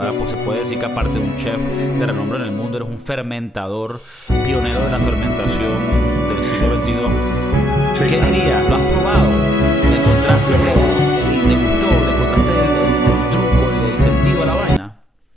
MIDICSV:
0, 0, Header, 1, 15, 480
1, 0, Start_track
1, 0, Tempo, 468019
1, 1033, Time_signature, 7, 3, 24, 8
1, 4883, Tempo, 462250
1, 15271, End_track
2, 0, Start_track
2, 0, Title_t, "Violin section"
2, 0, Program_c, 0, 48
2, 67, Note_on_c, 0, 74, 44
2, 311, Note_off_c, 0, 74, 0
2, 318, Note_on_c, 0, 78, 48
2, 556, Note_off_c, 0, 78, 0
2, 566, Note_on_c, 0, 74, 41
2, 783, Note_off_c, 0, 74, 0
2, 797, Note_on_c, 0, 78, 42
2, 1034, Note_off_c, 0, 78, 0
2, 1047, Note_on_c, 0, 73, 43
2, 1261, Note_off_c, 0, 73, 0
2, 1269, Note_on_c, 0, 76, 43
2, 1507, Note_off_c, 0, 76, 0
2, 1508, Note_on_c, 0, 73, 41
2, 1746, Note_off_c, 0, 73, 0
2, 1750, Note_on_c, 0, 76, 40
2, 1973, Note_on_c, 0, 73, 40
2, 1987, Note_off_c, 0, 76, 0
2, 2202, Note_off_c, 0, 73, 0
2, 2208, Note_on_c, 0, 76, 34
2, 2458, Note_off_c, 0, 76, 0
2, 2462, Note_on_c, 0, 73, 37
2, 2707, Note_off_c, 0, 73, 0
2, 4396, Note_on_c, 0, 78, 72
2, 4844, Note_off_c, 0, 78, 0
2, 4877, Note_on_c, 0, 76, 66
2, 6085, Note_off_c, 0, 76, 0
2, 6091, Note_on_c, 0, 74, 69
2, 7028, Note_on_c, 0, 71, 66
2, 7045, Note_off_c, 0, 74, 0
2, 7752, Note_off_c, 0, 71, 0
2, 7754, Note_on_c, 0, 80, 83
2, 8219, Note_on_c, 0, 78, 83
2, 8226, Note_off_c, 0, 80, 0
2, 9410, Note_on_c, 0, 76, 83
2, 9424, Note_off_c, 0, 78, 0
2, 10358, Note_off_c, 0, 76, 0
2, 10384, Note_on_c, 0, 73, 95
2, 11105, Note_off_c, 0, 73, 0
2, 11105, Note_on_c, 0, 78, 93
2, 11562, Note_on_c, 0, 76, 91
2, 11575, Note_off_c, 0, 78, 0
2, 12777, Note_off_c, 0, 76, 0
2, 12779, Note_on_c, 0, 74, 87
2, 13729, Note_off_c, 0, 74, 0
2, 13737, Note_on_c, 0, 71, 89
2, 14455, Note_off_c, 0, 71, 0
2, 14468, Note_on_c, 0, 73, 99
2, 15184, Note_off_c, 0, 73, 0
2, 15198, Note_on_c, 0, 78, 76
2, 15271, Note_off_c, 0, 78, 0
2, 15271, End_track
3, 0, Start_track
3, 0, Title_t, "Trumpet"
3, 0, Program_c, 1, 56
3, 4406, Note_on_c, 1, 74, 58
3, 7719, Note_off_c, 1, 74, 0
3, 7759, Note_on_c, 1, 73, 72
3, 10777, Note_off_c, 1, 73, 0
3, 11107, Note_on_c, 1, 74, 80
3, 14436, Note_off_c, 1, 74, 0
3, 14460, Note_on_c, 1, 73, 77
3, 15271, Note_off_c, 1, 73, 0
3, 15271, End_track
4, 0, Start_track
4, 0, Title_t, "Violin section"
4, 0, Program_c, 2, 48
4, 72, Note_on_c, 2, 71, 45
4, 310, Note_on_c, 2, 74, 44
4, 313, Note_off_c, 2, 71, 0
4, 538, Note_on_c, 2, 71, 45
4, 552, Note_off_c, 2, 74, 0
4, 768, Note_off_c, 2, 71, 0
4, 785, Note_on_c, 2, 74, 50
4, 1028, Note_off_c, 2, 74, 0
4, 1030, Note_on_c, 2, 71, 50
4, 1252, Note_off_c, 2, 71, 0
4, 1265, Note_on_c, 2, 73, 42
4, 1496, Note_on_c, 2, 71, 45
4, 1505, Note_off_c, 2, 73, 0
4, 1740, Note_off_c, 2, 71, 0
4, 1750, Note_on_c, 2, 73, 40
4, 1987, Note_off_c, 2, 73, 0
4, 1987, Note_on_c, 2, 71, 40
4, 2210, Note_off_c, 2, 71, 0
4, 2237, Note_on_c, 2, 73, 36
4, 2467, Note_on_c, 2, 71, 39
4, 2473, Note_off_c, 2, 73, 0
4, 2710, Note_off_c, 2, 71, 0
4, 4412, Note_on_c, 2, 78, 68
4, 4852, Note_off_c, 2, 78, 0
4, 4879, Note_on_c, 2, 76, 64
4, 6085, Note_off_c, 2, 76, 0
4, 6088, Note_on_c, 2, 74, 76
4, 7044, Note_off_c, 2, 74, 0
4, 7044, Note_on_c, 2, 71, 68
4, 7746, Note_off_c, 2, 71, 0
4, 7765, Note_on_c, 2, 80, 82
4, 8236, Note_on_c, 2, 78, 77
4, 8241, Note_off_c, 2, 80, 0
4, 9409, Note_off_c, 2, 78, 0
4, 9437, Note_on_c, 2, 76, 94
4, 10377, Note_on_c, 2, 73, 83
4, 10390, Note_off_c, 2, 76, 0
4, 11101, Note_off_c, 2, 73, 0
4, 11105, Note_on_c, 2, 78, 90
4, 11584, Note_off_c, 2, 78, 0
4, 11587, Note_on_c, 2, 76, 101
4, 12789, Note_on_c, 2, 74, 94
4, 12790, Note_off_c, 2, 76, 0
4, 13734, Note_off_c, 2, 74, 0
4, 13761, Note_on_c, 2, 71, 83
4, 14468, Note_on_c, 2, 73, 88
4, 14481, Note_off_c, 2, 71, 0
4, 15184, Note_off_c, 2, 73, 0
4, 15198, Note_on_c, 2, 78, 79
4, 15271, Note_off_c, 2, 78, 0
4, 15271, End_track
5, 0, Start_track
5, 0, Title_t, "Pipe organ"
5, 0, Program_c, 3, 19
5, 4402, Note_on_c, 3, 62, 54
5, 4402, Note_on_c, 3, 71, 49
5, 4407, Note_on_c, 3, 66, 50
5, 4410, Note_on_c, 3, 78, 55
5, 7717, Note_off_c, 3, 62, 0
5, 7717, Note_off_c, 3, 71, 0
5, 7719, Note_off_c, 3, 66, 0
5, 7721, Note_off_c, 3, 78, 0
5, 7749, Note_on_c, 3, 61, 67
5, 7751, Note_on_c, 3, 71, 60
5, 7754, Note_on_c, 3, 68, 63
5, 7756, Note_on_c, 3, 76, 65
5, 11061, Note_off_c, 3, 71, 0
5, 11092, Note_on_c, 3, 71, 76
5, 11095, Note_on_c, 3, 66, 73
5, 11099, Note_on_c, 3, 78, 77
5, 11102, Note_off_c, 3, 61, 0
5, 11102, Note_on_c, 3, 62, 75
5, 11104, Note_off_c, 3, 68, 0
5, 11105, Note_off_c, 3, 76, 0
5, 14429, Note_off_c, 3, 71, 0
5, 14471, Note_on_c, 3, 61, 68
5, 14472, Note_off_c, 3, 66, 0
5, 14473, Note_on_c, 3, 68, 73
5, 14473, Note_on_c, 3, 71, 70
5, 14474, Note_off_c, 3, 78, 0
5, 14475, Note_off_c, 3, 62, 0
5, 14475, Note_on_c, 3, 76, 75
5, 15271, Note_off_c, 3, 61, 0
5, 15271, Note_off_c, 3, 68, 0
5, 15271, Note_off_c, 3, 71, 0
5, 15271, Note_off_c, 3, 76, 0
5, 15271, End_track
6, 0, Start_track
6, 0, Title_t, "French horn section"
6, 0, Program_c, 4, 60
6, 76, Note_on_c, 4, 66, 73
6, 1027, Note_on_c, 4, 59, 66
6, 1030, Note_off_c, 4, 66, 0
6, 1729, Note_off_c, 4, 59, 0
6, 1730, Note_on_c, 4, 66, 70
6, 1977, Note_off_c, 4, 66, 0
6, 1981, Note_on_c, 4, 64, 56
6, 2708, Note_off_c, 4, 64, 0
6, 4406, Note_on_c, 4, 66, 75
6, 4849, Note_off_c, 4, 66, 0
6, 4882, Note_on_c, 4, 64, 82
6, 6087, Note_off_c, 4, 64, 0
6, 6098, Note_on_c, 4, 62, 73
6, 7027, Note_on_c, 4, 59, 77
6, 7030, Note_off_c, 4, 62, 0
6, 7737, Note_off_c, 4, 59, 0
6, 7764, Note_on_c, 4, 68, 88
6, 8240, Note_off_c, 4, 68, 0
6, 8243, Note_on_c, 4, 66, 100
6, 9431, Note_on_c, 4, 64, 104
6, 9436, Note_off_c, 4, 66, 0
6, 10387, Note_off_c, 4, 64, 0
6, 10393, Note_on_c, 4, 61, 99
6, 11090, Note_on_c, 4, 66, 104
6, 11095, Note_off_c, 4, 61, 0
6, 11577, Note_off_c, 4, 66, 0
6, 11581, Note_on_c, 4, 64, 109
6, 12603, Note_off_c, 4, 64, 0
6, 12779, Note_on_c, 4, 62, 104
6, 13729, Note_off_c, 4, 62, 0
6, 13741, Note_on_c, 4, 59, 98
6, 14457, Note_off_c, 4, 59, 0
6, 14480, Note_on_c, 4, 61, 88
6, 15200, Note_on_c, 4, 66, 106
6, 15205, Note_off_c, 4, 61, 0
6, 15271, Note_off_c, 4, 66, 0
6, 15271, End_track
7, 0, Start_track
7, 0, Title_t, "Trombone section"
7, 0, Program_c, 5, 61
7, 4406, Note_on_c, 5, 54, 59
7, 4417, Note_on_c, 5, 59, 55
7, 7719, Note_off_c, 5, 54, 0
7, 7724, Note_off_c, 5, 59, 0
7, 7759, Note_on_c, 5, 59, 73
7, 7761, Note_on_c, 5, 52, 68
7, 11065, Note_off_c, 5, 59, 0
7, 11066, Note_off_c, 5, 52, 0
7, 11095, Note_on_c, 5, 54, 82
7, 11095, Note_on_c, 5, 59, 71
7, 14281, Note_off_c, 5, 54, 0
7, 14281, Note_off_c, 5, 59, 0
7, 14458, Note_on_c, 5, 52, 85
7, 14460, Note_on_c, 5, 59, 79
7, 15271, Note_off_c, 5, 52, 0
7, 15271, Note_off_c, 5, 59, 0
7, 15271, End_track
8, 0, Start_track
8, 0, Title_t, "Viola section"
8, 0, Program_c, 6, 48
8, 70, Note_on_c, 6, 62, 46
8, 306, Note_on_c, 6, 59, 45
8, 313, Note_off_c, 6, 62, 0
8, 539, Note_on_c, 6, 62, 39
8, 550, Note_off_c, 6, 59, 0
8, 769, Note_off_c, 6, 62, 0
8, 774, Note_on_c, 6, 59, 39
8, 1003, Note_off_c, 6, 59, 0
8, 1015, Note_on_c, 6, 59, 46
8, 1244, Note_off_c, 6, 59, 0
8, 1253, Note_on_c, 6, 56, 40
8, 1485, Note_on_c, 6, 59, 48
8, 1500, Note_off_c, 6, 56, 0
8, 1730, Note_on_c, 6, 56, 44
8, 1734, Note_off_c, 6, 59, 0
8, 1968, Note_on_c, 6, 59, 39
8, 1977, Note_off_c, 6, 56, 0
8, 2200, Note_off_c, 6, 59, 0
8, 2216, Note_on_c, 6, 56, 33
8, 2448, Note_on_c, 6, 59, 33
8, 2462, Note_off_c, 6, 56, 0
8, 2700, Note_off_c, 6, 59, 0
8, 4876, Note_on_c, 6, 56, 63
8, 5327, Note_off_c, 6, 56, 0
8, 5368, Note_on_c, 6, 54, 51
8, 5848, Note_off_c, 6, 54, 0
8, 5850, Note_on_c, 6, 56, 58
8, 7021, Note_off_c, 6, 56, 0
8, 7036, Note_on_c, 6, 54, 72
8, 8679, Note_off_c, 6, 54, 0
8, 8713, Note_on_c, 6, 52, 64
8, 9192, Note_off_c, 6, 52, 0
8, 9200, Note_on_c, 6, 54, 75
8, 9422, Note_on_c, 6, 56, 77
8, 9437, Note_off_c, 6, 54, 0
8, 9897, Note_off_c, 6, 56, 0
8, 9908, Note_on_c, 6, 61, 92
8, 11102, Note_on_c, 6, 62, 86
8, 11105, Note_off_c, 6, 61, 0
8, 11573, Note_off_c, 6, 62, 0
8, 11579, Note_on_c, 6, 59, 85
8, 12057, Note_on_c, 6, 56, 87
8, 12064, Note_off_c, 6, 59, 0
8, 12769, Note_off_c, 6, 56, 0
8, 12787, Note_on_c, 6, 54, 73
8, 13264, Note_on_c, 6, 59, 91
8, 13270, Note_off_c, 6, 54, 0
8, 13744, Note_on_c, 6, 54, 73
8, 13750, Note_off_c, 6, 59, 0
8, 14459, Note_off_c, 6, 54, 0
8, 14477, Note_on_c, 6, 52, 70
8, 14954, Note_on_c, 6, 54, 79
8, 14961, Note_off_c, 6, 52, 0
8, 15271, Note_off_c, 6, 54, 0
8, 15271, End_track
9, 0, Start_track
9, 0, Title_t, "Timpani"
9, 0, Program_c, 7, 47
9, 14467, Note_on_c, 7, 49, 39
9, 14531, Note_off_c, 7, 49, 0
9, 14544, Note_on_c, 7, 49, 39
9, 14612, Note_off_c, 7, 49, 0
9, 14625, Note_on_c, 7, 49, 37
9, 14693, Note_off_c, 7, 49, 0
9, 14705, Note_on_c, 7, 49, 35
9, 14763, Note_off_c, 7, 49, 0
9, 14775, Note_on_c, 7, 49, 38
9, 14848, Note_off_c, 7, 49, 0
9, 14947, Note_on_c, 7, 49, 41
9, 15011, Note_off_c, 7, 49, 0
9, 15024, Note_on_c, 7, 49, 41
9, 15090, Note_off_c, 7, 49, 0
9, 15102, Note_on_c, 7, 49, 44
9, 15175, Note_off_c, 7, 49, 0
9, 15189, Note_on_c, 7, 49, 43
9, 15254, Note_off_c, 7, 49, 0
9, 15271, End_track
10, 0, Start_track
10, 0, Title_t, "Cello section"
10, 0, Program_c, 8, 48
10, 0, Note_on_c, 8, 47, 50
10, 989, Note_off_c, 8, 47, 0
10, 1025, Note_on_c, 8, 49, 54
10, 2706, Note_off_c, 8, 49, 0
10, 4410, Note_on_c, 8, 47, 61
10, 4492, Note_off_c, 8, 47, 0
10, 4882, Note_on_c, 8, 47, 41
10, 4965, Note_off_c, 8, 47, 0
10, 5135, Note_on_c, 8, 47, 59
10, 5218, Note_off_c, 8, 47, 0
10, 5367, Note_on_c, 8, 47, 50
10, 5450, Note_off_c, 8, 47, 0
10, 5600, Note_on_c, 8, 47, 64
10, 5683, Note_off_c, 8, 47, 0
10, 5840, Note_on_c, 8, 47, 43
10, 5923, Note_off_c, 8, 47, 0
10, 6071, Note_on_c, 8, 47, 55
10, 6154, Note_off_c, 8, 47, 0
10, 6566, Note_on_c, 8, 47, 51
10, 6649, Note_off_c, 8, 47, 0
10, 6803, Note_on_c, 8, 47, 73
10, 6886, Note_off_c, 8, 47, 0
10, 7047, Note_on_c, 8, 47, 52
10, 7130, Note_off_c, 8, 47, 0
10, 7281, Note_on_c, 8, 47, 70
10, 7364, Note_off_c, 8, 47, 0
10, 7520, Note_on_c, 8, 47, 50
10, 7603, Note_off_c, 8, 47, 0
10, 7750, Note_on_c, 8, 49, 75
10, 7833, Note_off_c, 8, 49, 0
10, 8236, Note_on_c, 8, 49, 58
10, 8319, Note_off_c, 8, 49, 0
10, 8466, Note_on_c, 8, 49, 83
10, 8549, Note_off_c, 8, 49, 0
10, 8708, Note_on_c, 8, 49, 60
10, 8791, Note_off_c, 8, 49, 0
10, 8944, Note_on_c, 8, 49, 77
10, 9027, Note_off_c, 8, 49, 0
10, 9194, Note_on_c, 8, 49, 56
10, 9277, Note_off_c, 8, 49, 0
10, 9426, Note_on_c, 8, 49, 73
10, 9509, Note_off_c, 8, 49, 0
10, 9910, Note_on_c, 8, 49, 61
10, 9994, Note_off_c, 8, 49, 0
10, 10140, Note_on_c, 8, 49, 88
10, 10223, Note_off_c, 8, 49, 0
10, 10380, Note_on_c, 8, 49, 65
10, 10463, Note_off_c, 8, 49, 0
10, 10622, Note_on_c, 8, 49, 91
10, 10705, Note_off_c, 8, 49, 0
10, 10862, Note_on_c, 8, 49, 64
10, 10945, Note_off_c, 8, 49, 0
10, 11107, Note_on_c, 8, 47, 76
10, 11190, Note_off_c, 8, 47, 0
10, 11584, Note_on_c, 8, 47, 56
10, 11667, Note_off_c, 8, 47, 0
10, 11824, Note_on_c, 8, 47, 86
10, 11907, Note_off_c, 8, 47, 0
10, 12070, Note_on_c, 8, 47, 63
10, 12153, Note_off_c, 8, 47, 0
10, 12315, Note_on_c, 8, 47, 92
10, 12398, Note_off_c, 8, 47, 0
10, 12548, Note_on_c, 8, 47, 65
10, 12631, Note_off_c, 8, 47, 0
10, 12786, Note_on_c, 8, 47, 88
10, 12869, Note_off_c, 8, 47, 0
10, 13268, Note_on_c, 8, 47, 58
10, 13351, Note_off_c, 8, 47, 0
10, 13501, Note_on_c, 8, 47, 88
10, 13584, Note_off_c, 8, 47, 0
10, 13747, Note_on_c, 8, 47, 62
10, 13830, Note_off_c, 8, 47, 0
10, 13979, Note_on_c, 8, 47, 88
10, 14062, Note_off_c, 8, 47, 0
10, 14224, Note_on_c, 8, 47, 58
10, 14307, Note_off_c, 8, 47, 0
10, 14455, Note_on_c, 8, 49, 81
10, 14538, Note_off_c, 8, 49, 0
10, 14950, Note_on_c, 8, 49, 62
10, 15033, Note_off_c, 8, 49, 0
10, 15196, Note_on_c, 8, 49, 79
10, 15271, Note_off_c, 8, 49, 0
10, 15271, End_track
11, 0, Start_track
11, 0, Title_t, "Double bass section"
11, 0, Program_c, 10, 48
11, 1022, Note_on_c, 10, 37, 46
11, 1469, Note_off_c, 10, 37, 0
11, 4405, Note_on_c, 10, 35, 56
11, 4487, Note_off_c, 10, 35, 0
11, 4887, Note_on_c, 10, 35, 42
11, 4970, Note_off_c, 10, 35, 0
11, 5128, Note_on_c, 10, 35, 62
11, 5211, Note_off_c, 10, 35, 0
11, 5364, Note_on_c, 10, 35, 45
11, 5447, Note_off_c, 10, 35, 0
11, 5612, Note_on_c, 10, 35, 64
11, 5695, Note_off_c, 10, 35, 0
11, 5850, Note_on_c, 10, 35, 46
11, 5933, Note_off_c, 10, 35, 0
11, 6080, Note_on_c, 10, 35, 61
11, 6163, Note_off_c, 10, 35, 0
11, 6566, Note_on_c, 10, 35, 47
11, 6649, Note_off_c, 10, 35, 0
11, 6804, Note_on_c, 10, 35, 70
11, 6887, Note_off_c, 10, 35, 0
11, 7045, Note_on_c, 10, 35, 52
11, 7128, Note_off_c, 10, 35, 0
11, 7286, Note_on_c, 10, 35, 78
11, 7369, Note_off_c, 10, 35, 0
11, 7525, Note_on_c, 10, 35, 48
11, 7608, Note_off_c, 10, 35, 0
11, 7763, Note_on_c, 10, 37, 70
11, 7846, Note_off_c, 10, 37, 0
11, 8233, Note_on_c, 10, 37, 51
11, 8317, Note_off_c, 10, 37, 0
11, 8473, Note_on_c, 10, 37, 83
11, 8556, Note_off_c, 10, 37, 0
11, 8709, Note_on_c, 10, 37, 61
11, 8792, Note_off_c, 10, 37, 0
11, 8948, Note_on_c, 10, 37, 88
11, 9031, Note_off_c, 10, 37, 0
11, 9188, Note_on_c, 10, 37, 58
11, 9271, Note_off_c, 10, 37, 0
11, 9437, Note_on_c, 10, 37, 76
11, 9520, Note_off_c, 10, 37, 0
11, 9909, Note_on_c, 10, 37, 56
11, 9992, Note_off_c, 10, 37, 0
11, 10150, Note_on_c, 10, 37, 84
11, 10233, Note_off_c, 10, 37, 0
11, 10382, Note_on_c, 10, 37, 60
11, 10465, Note_off_c, 10, 37, 0
11, 10624, Note_on_c, 10, 37, 86
11, 10707, Note_off_c, 10, 37, 0
11, 10858, Note_on_c, 10, 37, 62
11, 10941, Note_off_c, 10, 37, 0
11, 11104, Note_on_c, 10, 35, 83
11, 11187, Note_off_c, 10, 35, 0
11, 11581, Note_on_c, 10, 35, 64
11, 11665, Note_off_c, 10, 35, 0
11, 11820, Note_on_c, 10, 35, 83
11, 11903, Note_off_c, 10, 35, 0
11, 12076, Note_on_c, 10, 35, 67
11, 12159, Note_off_c, 10, 35, 0
11, 12301, Note_on_c, 10, 35, 81
11, 12384, Note_off_c, 10, 35, 0
11, 12543, Note_on_c, 10, 35, 61
11, 12626, Note_off_c, 10, 35, 0
11, 12781, Note_on_c, 10, 35, 85
11, 12865, Note_off_c, 10, 35, 0
11, 13267, Note_on_c, 10, 35, 54
11, 13350, Note_off_c, 10, 35, 0
11, 13506, Note_on_c, 10, 35, 81
11, 13589, Note_off_c, 10, 35, 0
11, 13755, Note_on_c, 10, 35, 62
11, 13838, Note_off_c, 10, 35, 0
11, 13991, Note_on_c, 10, 35, 91
11, 14074, Note_off_c, 10, 35, 0
11, 14238, Note_on_c, 10, 35, 63
11, 14321, Note_off_c, 10, 35, 0
11, 14468, Note_on_c, 10, 37, 78
11, 14551, Note_off_c, 10, 37, 0
11, 14948, Note_on_c, 10, 37, 58
11, 15032, Note_off_c, 10, 37, 0
11, 15191, Note_on_c, 10, 37, 77
11, 15271, Note_off_c, 10, 37, 0
11, 15271, End_track
12, 0, Start_track
12, 0, Title_t, "Tuba"
12, 0, Program_c, 11, 58
12, 4401, Note_on_c, 11, 35, 58
12, 4497, Note_off_c, 11, 35, 0
12, 4879, Note_on_c, 11, 35, 46
12, 4976, Note_off_c, 11, 35, 0
12, 5112, Note_on_c, 11, 35, 62
12, 5211, Note_off_c, 11, 35, 0
12, 5366, Note_on_c, 11, 35, 45
12, 5462, Note_off_c, 11, 35, 0
12, 5594, Note_on_c, 11, 35, 62
12, 5693, Note_off_c, 11, 35, 0
12, 5836, Note_on_c, 11, 35, 49
12, 5934, Note_off_c, 11, 35, 0
12, 6076, Note_on_c, 11, 35, 57
12, 6175, Note_off_c, 11, 35, 0
12, 6561, Note_on_c, 11, 35, 48
12, 6658, Note_off_c, 11, 35, 0
12, 6786, Note_on_c, 11, 35, 77
12, 6885, Note_off_c, 11, 35, 0
12, 7029, Note_on_c, 11, 35, 50
12, 7127, Note_off_c, 11, 35, 0
12, 7278, Note_on_c, 11, 35, 71
12, 7374, Note_off_c, 11, 35, 0
12, 7509, Note_on_c, 11, 35, 55
12, 7607, Note_off_c, 11, 35, 0
12, 7753, Note_on_c, 11, 37, 72
12, 7850, Note_off_c, 11, 37, 0
12, 8229, Note_on_c, 11, 37, 57
12, 8327, Note_off_c, 11, 37, 0
12, 8471, Note_on_c, 11, 37, 79
12, 8567, Note_off_c, 11, 37, 0
12, 8712, Note_on_c, 11, 37, 56
12, 8808, Note_off_c, 11, 37, 0
12, 8940, Note_on_c, 11, 37, 75
12, 9038, Note_off_c, 11, 37, 0
12, 9179, Note_on_c, 11, 37, 62
12, 9278, Note_off_c, 11, 37, 0
12, 9409, Note_on_c, 11, 37, 85
12, 9509, Note_off_c, 11, 37, 0
12, 9891, Note_on_c, 11, 37, 60
12, 9990, Note_off_c, 11, 37, 0
12, 10139, Note_on_c, 11, 37, 83
12, 10237, Note_off_c, 11, 37, 0
12, 10373, Note_on_c, 11, 37, 65
12, 10472, Note_off_c, 11, 37, 0
12, 10616, Note_on_c, 11, 37, 83
12, 10714, Note_off_c, 11, 37, 0
12, 10856, Note_on_c, 11, 37, 71
12, 10954, Note_off_c, 11, 37, 0
12, 11092, Note_on_c, 11, 35, 84
12, 11191, Note_off_c, 11, 35, 0
12, 11580, Note_on_c, 11, 35, 70
12, 11677, Note_off_c, 11, 35, 0
12, 11815, Note_on_c, 11, 35, 92
12, 11914, Note_off_c, 11, 35, 0
12, 12055, Note_on_c, 11, 35, 68
12, 12154, Note_off_c, 11, 35, 0
12, 12295, Note_on_c, 11, 35, 82
12, 12394, Note_off_c, 11, 35, 0
12, 12534, Note_on_c, 11, 35, 71
12, 12633, Note_off_c, 11, 35, 0
12, 12773, Note_on_c, 11, 35, 78
12, 12872, Note_off_c, 11, 35, 0
12, 13260, Note_on_c, 11, 35, 59
12, 13358, Note_off_c, 11, 35, 0
12, 13508, Note_on_c, 11, 35, 81
12, 13606, Note_off_c, 11, 35, 0
12, 13745, Note_on_c, 11, 35, 58
12, 13844, Note_off_c, 11, 35, 0
12, 13990, Note_on_c, 11, 35, 85
12, 14087, Note_off_c, 11, 35, 0
12, 14235, Note_on_c, 11, 35, 62
12, 14331, Note_off_c, 11, 35, 0
12, 14474, Note_on_c, 11, 37, 81
12, 14571, Note_off_c, 11, 37, 0
12, 14955, Note_on_c, 11, 37, 54
12, 15053, Note_off_c, 11, 37, 0
12, 15193, Note_on_c, 11, 37, 86
12, 15271, Note_off_c, 11, 37, 0
12, 15271, End_track
13, 0, Start_track
13, 0, Title_t, "Reverse cymbal"
13, 0, Program_c, 12, 119
13, 2708, Note_on_c, 12, 60, 44
13, 4403, Note_off_c, 12, 60, 0
13, 15271, End_track
14, 0, Start_track
14, 0, Title_t, "Sub drop"
14, 0, Program_c, 13, 103
14, 4404, Note_on_c, 13, 60, 67
14, 6087, Note_off_c, 13, 60, 0
14, 15271, End_track
15, 0, Start_track
15, 0, Title_t, "Taiko and cinematic ensemble drums"
15, 1030, Note_on_c, 9, 41, 52
15, 1132, Note_off_c, 9, 41, 0
15, 4406, Note_on_c, 9, 41, 80
15, 4509, Note_off_c, 9, 41, 0
15, 5123, Note_on_c, 9, 41, 69
15, 5227, Note_off_c, 9, 41, 0
15, 5604, Note_on_c, 9, 41, 80
15, 5708, Note_off_c, 9, 41, 0
15, 6085, Note_on_c, 9, 41, 85
15, 6189, Note_off_c, 9, 41, 0
15, 6332, Note_on_c, 9, 47, 38
15, 6436, Note_off_c, 9, 47, 0
15, 6806, Note_on_c, 9, 41, 74
15, 6910, Note_off_c, 9, 41, 0
15, 7278, Note_on_c, 9, 41, 74
15, 7381, Note_off_c, 9, 41, 0
15, 7756, Note_on_c, 9, 41, 86
15, 7860, Note_off_c, 9, 41, 0
15, 7997, Note_on_c, 9, 47, 46
15, 8101, Note_off_c, 9, 47, 0
15, 8473, Note_on_c, 9, 41, 70
15, 8577, Note_off_c, 9, 41, 0
15, 8955, Note_on_c, 9, 41, 84
15, 9059, Note_off_c, 9, 41, 0
15, 9433, Note_on_c, 9, 41, 96
15, 9537, Note_off_c, 9, 41, 0
15, 9677, Note_on_c, 9, 47, 49
15, 9780, Note_off_c, 9, 47, 0
15, 10149, Note_on_c, 9, 41, 80
15, 10253, Note_off_c, 9, 41, 0
15, 10386, Note_on_c, 9, 45, 69
15, 10490, Note_off_c, 9, 45, 0
15, 10634, Note_on_c, 9, 45, 88
15, 10738, Note_off_c, 9, 45, 0
15, 10869, Note_on_c, 9, 43, 89
15, 10973, Note_off_c, 9, 43, 0
15, 11109, Note_on_c, 9, 41, 96
15, 11213, Note_off_c, 9, 41, 0
15, 11352, Note_on_c, 9, 47, 50
15, 11456, Note_off_c, 9, 47, 0
15, 11831, Note_on_c, 9, 41, 84
15, 11935, Note_off_c, 9, 41, 0
15, 12306, Note_on_c, 9, 41, 84
15, 12410, Note_off_c, 9, 41, 0
15, 12790, Note_on_c, 9, 41, 94
15, 12894, Note_off_c, 9, 41, 0
15, 13034, Note_on_c, 9, 47, 47
15, 13138, Note_off_c, 9, 47, 0
15, 13512, Note_on_c, 9, 41, 76
15, 13616, Note_off_c, 9, 41, 0
15, 13987, Note_on_c, 9, 41, 92
15, 14091, Note_off_c, 9, 41, 0
15, 14473, Note_on_c, 9, 41, 92
15, 14577, Note_off_c, 9, 41, 0
15, 14716, Note_on_c, 9, 47, 51
15, 14820, Note_off_c, 9, 47, 0
15, 15199, Note_on_c, 9, 41, 89
15, 15271, Note_off_c, 9, 41, 0
15, 15271, End_track
0, 0, End_of_file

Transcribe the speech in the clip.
Ahora pues se puede decir que aparte de un chef de renombre en el mundo, eres un fermentador pionero de la fermentación del siglo XXII. Sí, ¿Qué claro. dirías? ¿Lo has probado? ¿Le encontraste eh, y te gustó? ¿Le encontraste el, el- el truco, el, el sentido a la vaina?